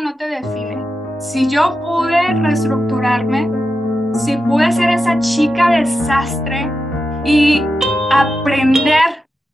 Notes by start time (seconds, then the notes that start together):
0.43 G#2
0.73 C4
1.04 D#4
1.35 C4
1.67 D#4
1.98 C4
2.28 A2
2.59 A3
2.90 C4
3.21 A3
3.53 C4
3.84 A3
4.14 A#2
4.45 A#3
4.76 C#4
5.07 A#3
5.38 C#4
5.67 A#3
5.99 D#2
6.29 D#3
6.61 C4
6.91 D#2
7.22 D#3
7.54 G3
7.82 G#2 C5
8.15 D#3
8.46 C4
8.75 D#4 A#4